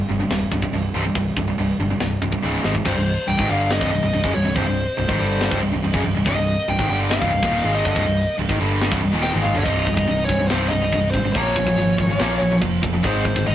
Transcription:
0.09 G1 C2 G2
0.19 C2 G2
0.30 D#1 C2 G2, snare, china
0.51 C1 C2 G2, kick
0.62 C2 G2, kick
0.73 C1 C2 G2, china
0.94 C1 C2 G2 C3
1.05 C2 G2
1.15 C1 C2 G2, kick, china
1.37 C1 C2 G2, kick
1.48 C2 G2
1.58 C1 C2 G2, china
1.79 G1 C2 G2
1.91 C2 G2
2.00 C1 C2 G2, snare, china
2.22 C1 C2 G2, kick
2.32 C2 G2, kick
2.42 C#1 C#2 G#2 C#3, high tom
2.63 G#1 G#2 D#3 G#3, snare
2.74 G#2 D#3, kick
2.85 C1 C2 G2 C3 G3 C4 C5 D#5, kick, crash
2.96 C1 C2 G2
3.27 C1 C2 G2 G5, crash
3.37 G#1 G#2 D#3, kick
3.48 G1 G2 D3 G3 F5
3.70 D#5, snare, crash
3.81 C1 C2 G2, kick
3.91 C1 C2 G2 D#5
4.02 C1 C2 G2
4.13 C1 C2 G2, crash
4.24 F#1 F#2 C#3, kick
4.34 C1 C2 G2 C#5
4.45 C1 C2 G2
4.55 C1 C2 G2 C5, kick, crash
4.66 C1 C2 G2
4.98 C1 C2 G2 C5, crash
5.08 G#1 G#2 D#3, kick
5.19 G1 G2 D3 G3
5.41 snare, crash
5.51 C1 C2 G2, kick
5.62 C1 C2 G2
5.72 C1 C2 G2
5.83 C1 C2 G2, crash
5.93 F#1 F#2 C#3, kick
6.04 C1 C2 G2
6.14 C1 C2 G2
6.25 C1 C2 G2 A#3 D#5, kick, crash
6.35 C1 C2 G2
6.68 C1 C2 G2 G5, crash
6.79 G#1 G#2 D#3, kick
6.89 G1 G2 D3 G3 G5
7.11 F5, snare, crash
7.21 C1 C2 G2, kick
7.32 C1 C2 G2
7.43 D#1 D#2 A#2 D#3, kick
7.54 crash
7.64 G#1 G#2 D#3 G#3
7.75 D#5
7.85 G1 G2 D3, kick
7.96 C1 C2 G2, kick, crash
8.06 C1 C2 G2
8.38 C1 C2 G2, crash
8.49 G#1 G#2 D#3, kick
8.59 G1 G2 D3 G3
8.81 snare, crash
8.91 C1 C2 G2, kick
9.02 C1 C2 G2
9.12 D#1 D#2 A#2 D#3
9.22 G4 G5, snare
9.33 G#1 G#2 D#3 G#3, high tom
9.42 F4 F5, mid tom
9.54 G1 G2 D3 C#4 C#5, floor tom
9.63 C1 C2 G2 C3 D#4 D#5, kick, crash
9.67 C3 G3 C4 D#4
9.86 C2 G2, kick
9.94 C2 G2 D#4 D#5, kick
10.07 C1 C2 G2, crash
10.25 G2 C#4 C#5
10.29 C2, kick
10.40 C2 G2
10.48 C1 C2 G2 C3 C4 C5, snare, crash
10.69 C1 C2 G2 D#4 D#5
10.82 C2 G2
10.92 C1 C2 G2, kick, crash
11.11 G#1 G2 C4 C5, kick
11.15 C2
11.25 C2 G2
11.33 A#1 A#2 F3 A#3 C#4 C#5, kick, crash
11.37 F4 C#5
11.56 A#2 F3, kick
11.67 A#2 F3, kick
11.77 G#1 A#2 F3, crash
11.98 G#1 A#2 F3, kick
12.09 A#2 F3
12.19 A#1 A#2 F3 A#3, snare, crash
12.41 A#1 A#2 F3
12.50 A#2 F3
12.61 F1 A#2 F3, kick, crash
12.82 F1 A#2 F3, kick
12.93 A#2 F3
13.03 G#1 G#2 D#3 G#3 C4 D#4 A#4 C5, kick, crash
13.25 G#2 D#3, kick
13.36 G#2 D#3, kick
13.46 G#1 G#2 D#3 D#4 D#5, crash

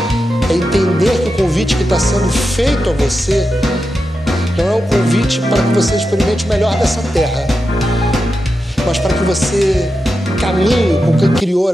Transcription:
Already playing: A#4
0.10 A#2, kick, ride
0.30 C5
0.42 F2, kick, snare, hi-hat pedal, ride
0.51 D#2
0.60 C#2 F3 A#3 C#4 D#4 G4 C#5, ride
0.73 G2, kick, ride
1.06 D#2, kick, snare, hi-hat pedal, ride
1.25 C#5, ride
1.38 C2 C5, kick, ride
1.58 D#4
1.70 B1 F#4, kick, snare, hi-hat pedal, ride
1.89 F#3 A#3 C4 D#4 G#4 A#4
2.02 A#1 C5, kick, ride
2.35 F#1, kick, snare, hi-hat pedal, ride
2.55 ride
2.66 G#1 F#3 A#3 B3 D#4 G#4, kick, ride
2.99 A#1, kick, snare, hi-hat pedal, ride
3.09 G#1
3.18 F#1, ride
3.31 B1 D#5, kick, ride
3.51 B4
3.62 C#2 F#3 A#3 B3 D#4 A#4, kick, snare, hi-hat pedal, ride
3.83 ride
3.95 D#2 C#5, kick, ride
4.15 D#5
4.26 F2 F3 A#3 C#4 D#4 G4, kick, snare, hi-hat pedal, ride
4.47 ride
4.59 G2 C#5, kick, ride
4.79 A#4
4.90 A#2 F3 A#3 C#4 D#4 F4, kick, snare, hi-hat pedal, ride
5.11 ride
5.23 C3 C5, kick, ride
5.42 G3 A#3 C4 E4 G4 E5
5.55 A#2, kick, snare, hi-hat pedal, ride
5.87 G2 E5, kick, ride
6.08 C5
6.20 E2, kick, snare, hi-hat pedal, ride
6.40 ride
6.51 F2 D#5, kick, ride
6.71 F5, snare
6.84 D#2, kick, snare, hi-hat pedal, ride
7.04 snare
7.16 C2 G5, kick, ride
7.37 D#5
7.49 A1, kick, snare, hi-hat pedal, ride
7.68 F3 A#3 C4 D4 G#4
7.81 A#1 G5, kick, ride
8.02 G#5
8.12 G#1 F3 A#3 C4 D4 G#4, kick, snare, hi-hat pedal, ride
8.33 ride
8.45 A#1, kick, ride
8.65 A#1
8.77 C2 D5, kick, snare, hi-hat pedal, ride
8.97 D#5
9.09 D#2 F3 A#3 C#4 D#4 G4, kick, ride
9.42 C#2, kick, snare, hi-hat pedal, ride
9.61 ride
9.74 C2 D#5, kick
9.93 E5
10.05 G2, kick, snare, hi-hat pedal, ride
10.25 F3 A#3 C#4 D#4 G4, ride
10.38 D#2, kick, ride
10.70 F2 C#5, kick, snare, hi-hat pedal, ride
10.90 D5
11.02 A#2, high tom
11.13 high tom
11.22 F3 A#3 C4 D4 G#4, high tom
11.34 F2, snare, hi-hat pedal

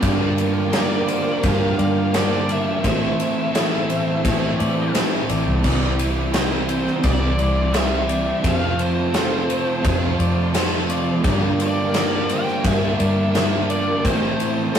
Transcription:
Already playing: F4
0.01 G2 D3 G3 A#3 D4 A#4 D5 G5, kick, ride
0.05 G3
0.36 D3 G3, ride
0.72 G2 D3 G3 A#3 D4 A#4, snare, ride
0.76 D5
1.07 G3 C5, ride
1.12 D3
1.43 G2 D3 G3 A#3 D4 F5, kick, ride
1.78 G2 D5 F5, ride
2.13 G2 D3 G3 A#3 D4 C5 D5, snare, ride
2.48 D3 G3 D5 E5, ride
2.83 A2 E3 A3 C4 E4 C5 E5 A5, kick, ride
3.18 E3 A3, ride
3.51 A2 E3 A3 C4 E4 A4, ride
3.55 E3 A3, snare
3.88 E3 A3 C5, ride
4.23 A2 E3 A3 C4 E4, kick, ride
4.59 A2 D5, ride
4.93 A2 E3 A3 C4 E4 C5, snare, ride
5.28 A1 E3 A3 D5, ride
5.47 C2
5.62 C2 C3 E3 G3 C4 E4 D5 C6, kick, crash
5.68 C4
5.99 G3 C4, ride
6.31 C3 E3 G3 C4 E4 A#4, snare, ride
6.36 G3 C4 C5
6.69 G3 C4 C5, ride
6.87 snare
7.02 C2 C3 E3 G3 C4 E4 D5, kick, ride
7.39 C2 D5, ride
7.72 C3 E3 G3 C4 E4 C5 E5, snare, ride
7.77 C4
8.08 G3 C4 D5, ride
8.42 F2 C3 F3 A3 C4 F4 C5 A5, kick, ride
8.46 F5
8.78 C3 F3 C5, ride
9.12 F2 C3 F3 A3 C4 F4 A4, snare, ride
9.17 F3
9.49 C3 F3 C5, ride
9.82 F2 F3 A3 C4 F4, kick, ride
10.19 F2 D5, ride
10.53 F2 C3 F3 A3 C4 F4 C5, snare, ride
10.57 F3
10.88 C3 F3 D5, ride
11.23 G2 D3 G3 A#3 D4 A#4 D5 G5, kick, ride
11.27 G3
11.59 D3 G3 D5, ride
11.94 G2 D3 G3 A#3 D4 A#4, snare, ride
12.29 D3 G3 C5 G5, ride
12.48 snare
12.63 G2 D3 G3 A#3 D4 E5, kick, ride
12.99 G2 D5, ride
13.33 G2 D3 G3 A#3 D4 C5, snare, ride
13.68 D3 G3 D5, ride
14.03 A2 E3 A3 C4 E4 C5 A5, kick, ride
14.07 A3
14.38 E3 A3, ride
14.72 A2 E3 A3 C4 E4 A4, ride

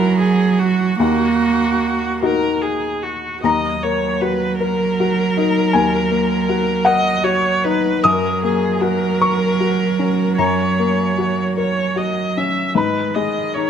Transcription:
Already playing: F#2 F#3 E4 F#4 A#4
0.18 G#4
0.59 F#4
0.99 D#2 A#3 F#4
2.23 D#4 F#4 A#4
2.61 G#4
3.02 F#4
3.43 D#2 F#3 D#5 A#5
3.83 A#3 C#5
4.21 F#4 B4
4.60 A#4
5.00 F#4
5.37 D#4
5.73 D#2 G#5
6.11 A#3
6.49 F#4
6.85 A#4 D#5 F#5
7.24 F#4 C#5
7.64 D#4 B4
8.03 F#2 F#3 A#4 D#6
8.43 A#3 G#4
8.81 F#4 A#4
9.21 A#4 C#6
9.60 F#4
9.99 C#4
10.38 F#2 C#5 A#5
10.79 A#3
11.18 F#4
11.57 A#4 C#5
11.96 F#4 D#5
12.37 C#4 E5
12.75 G#2 D#3 B4 B5
13.15 G#3 D#5
13.54 D#4 C#5

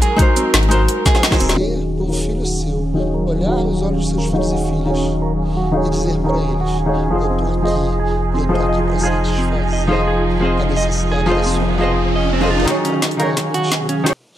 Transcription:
Already playing: F#3 G#3 D#4 F#4 A#4 C5
0.02 G#4, closed hi-hat, shaker
0.16 G#3 D#4 F#4, kick, closed hi-hat
0.20 A#4 C5
0.37 C4, closed hi-hat, shaker
0.54 G#1, snare, closed hi-hat
0.63 closed hi-hat
0.68 G#3 D#4 F#4 A#4 C5, closed hi-hat, shaker
0.74 C5
0.88 closed hi-hat
1.06 G#4, kick, snare, closed hi-hat, shaker
1.15 snare, shaker
1.23 snare, closed hi-hat
1.31 G#3 D#4 F#4 A#4 C5, kick, snare
1.40 D#1 C4, closed hi-hat, shaker
1.49 snare
1.55 D#1 D#3 F#3 C#4 D#4 F#4 G#4 F5
1.59 G#4 C#5
1.75 C#4
2.07 D#3 D#4 F#4 A#4 F5
2.11 G#4 C#5
2.44 F#4
2.79 C#4
2.94 D#3 D#4 F#4
2.98 G#4 C#5
3.14 A#4
3.46 D#3 D#4 F#4 F5
3.50 G#4 C#5
3.83 C#4
4.18 A#4
4.33 D#3 D#4 F#4 F5
4.37 G#4 C#5
4.53 F#4
4.85 D#3 C#4 D#4 F#4 F5
4.89 G#4 C#5
5.22 A#4
5.57 F#4
5.71 D#3 D#4 F#4 F5
5.76 G#4 C#5
5.91 C#4
6.23 D#3 D#4 F#4 A#4
6.28 G#4 C#5
6.61 F#4
6.86 D#3 D#4 F4 F#4 G#4 C#5
6.95 C#4
7.10 F1 F3 D#4 F4 G#4 C5
7.15 D#5
7.30 C4
7.62 F3 F4 G#4 C5 D#5
7.67 D#5
8.00 G#4
8.34 C4
8.49 F3 F4 G#4 C5
8.54 D#5
8.69 D#5
9.01 F3 F4 G#4 C5
9.06 D#5
9.38 C4
9.73 D#5
9.87 F3 F4 G#4 C5, riser
9.93 D#5
10.07 G#4
10.40 F3 C4 F4 G#4 C5
10.45 D#5
10.77 D#5
11.12 G#4
11.26 F3 F4 G#4 C5
11.31 D#5
11.46 C4
11.78 F3 F4 G#4 C5 D#5
11.83 D#5
12.16 D#5
12.33 C4
12.41 F3 F4 G#4 C5 D#5
12.50 F4
12.65 D#1 D#3 F#3 C#4 D#4 F#4 G#4 F5, kick, snare, closed hi-hat
12.69 G#4 C#5
12.85 C#4, closed hi-hat
13.02 kick, snare, closed hi-hat
13.11 closed hi-hat
13.17 D#3 D#4 F#4 A#4 F5, closed hi-hat
13.21 G#4 C#5
13.37 kick, snare, closed hi-hat
13.54 F#4, closed hi-hat
13.72 kick, snare, closed hi-hat
13.89 C#4, closed hi-hat
14.04 D#3 D#4 F#4, kick, snare, closed hi-hat
14.08 G#4 C#5

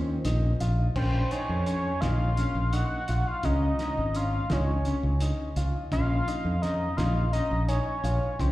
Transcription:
Already playing: A#3 C4 C#4 F4 A#4 C5 G5
0.25 A#1 D#4, closed hi-hat
0.60 A#1 F4, closed hi-hat
0.96 A#1 A#3 C#4 F4 A#4 C5 G5, kick, crash
1.31 D#4 C#5 G#5, closed hi-hat
1.49 F2
1.66 C#4 C#5 G#5, closed hi-hat
2.01 A#1 A#3 C#4 D#4 F4 A#4 F5 C6, snare, closed hi-hat
2.37 C#4, closed hi-hat
2.55 A#1
2.73 D#4 F#5 C#6, closed hi-hat
3.08 A#1 F4, closed hi-hat
3.27 F5 C6
3.43 C#2 G#3 C#4 F4 G#4 D#5 A#5, kick, closed hi-hat
3.79 D#4, snare, closed hi-hat
3.97 G#1
4.15 C#4 F5 C6, closed hi-hat
4.50 C#2 G#3 C#4 D#4 F4 G#4 C#5 G#5, snare, closed hi-hat
4.85 C#4, closed hi-hat
5.03 C#2
5.20 D#4, closed hi-hat
5.56 C#2 F4, closed hi-hat
5.92 A#1 F3 A#3 C#4 F4 F5 C6, kick, closed hi-hat
6.28 D#4, closed hi-hat
6.45 F2
6.62 C#4 D#5 A#5, snare, closed hi-hat
6.97 A#1 F3 A#3 C#4 D#4 F4 F5 C6, snare, closed hi-hat
7.33 C#4 D#5 A#5, closed hi-hat
7.51 A#1
7.68 D#4 C#5 G#5, closed hi-hat
8.04 A#1 F4, closed hi-hat
8.39 C#2 F3 G#3 C#4 F4 C5 G5, kick, closed hi-hat

